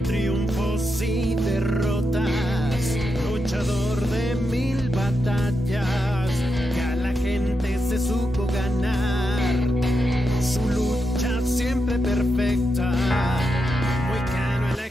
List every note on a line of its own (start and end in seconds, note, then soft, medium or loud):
0.00 14.75 B1 medium
0.00 14.75 B2 medium
0.00 4.47 A3 medium
0.00 8.18 E4 medium
0.00 14.75 B4 medium
4.48 14.75 B3 medium
5.04 14.75 F#4 medium
13.10 14.75 F#2 medium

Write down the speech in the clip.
triunfos y derrotas, luchador de mil batallas, que a la gente se supo ganar. Su lucha siempre perfecta, muy cano a la